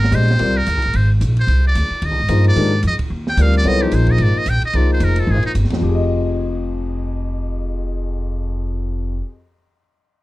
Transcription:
Already playing: G#1 A#4
0.04 snare
0.11 A#1 G#3 D4 G4 C5 D#5, hi-hat pedal, ride
0.22 snare
0.28 snare, ride
0.39 C2 G3 C4 F4 A#4 D5, ride
0.57 A#4
0.66 D#2, hi-hat pedal, ride
0.76 C2
0.82 G#1, ride
0.93 G#1 C5, ride
1.21 A#1, hi-hat pedal, ride
1.37 C5, ride
1.47 C2, ride
1.67 D5
1.75 D2, hi-hat pedal, ride
1.90 muted upright bass stroke
2.02 D#2 D#5, ride
2.11 C2
2.19 G#1
2.28 G2 F3 A#3 D#4 G#4 C5, hi-hat pedal, ride
2.44 D5, ride
2.56 G#2 D#3 G#3 D4 G4 A#4, ride
2.83 F2, hi-hat pedal, ride
2.88 D#5
2.99 muted upright bass stroke, kick, ride
3.10 D#2
3.27 G5, snare
3.37 D2 G3 C4 F4 A#4 D5, hi-hat pedal, ride
3.42 F5
3.54 D5, ride
3.64 C2 F#3 B3 E4 A4 C#5 D#5, ride
3.81 F3 A#3 D#4 G4 G#4 C5
3.91 A#1 C5, hi-hat pedal, ride
4.07 kick, ride
4.11 D#5
4.18 G#1, ride
4.23 D5
4.38 D#5
4.46 A#1 G5, hi-hat pedal, ride
4.62 D#5, muted upright bass stroke, ride
4.73 C2 F3 A#3 D#4 G#4 C5 D5, ride
4.92 C5
5.00 F1, hi-hat pedal, ride
5.04 A#4
5.16 ride
5.20 A4
5.27 G#1
5.31 G#4
5.43 D#4, muted upright bass stroke, ride
5.55 G1, hi-hat pedal, ride
5.65 snare
5.70 F2, muted upright bass stroke, snare, ride
5.76 F3
5.82 F1 G4
5.89 G#4
5.95 D#5

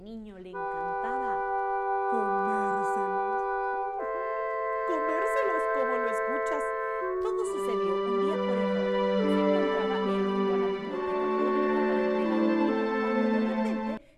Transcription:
0.52 G4 B4 G5
3.98 A4 C5 E5
7.01 F#4
7.46 G3 G4 D5 B5
8.33 B4
9.19 D4 A4
9.64 C4
10.06 B3 G4
10.93 A3 D4 F#4 C5 A5
12.25 E4
12.69 C4 A4
13.14 B3
13.58 A3

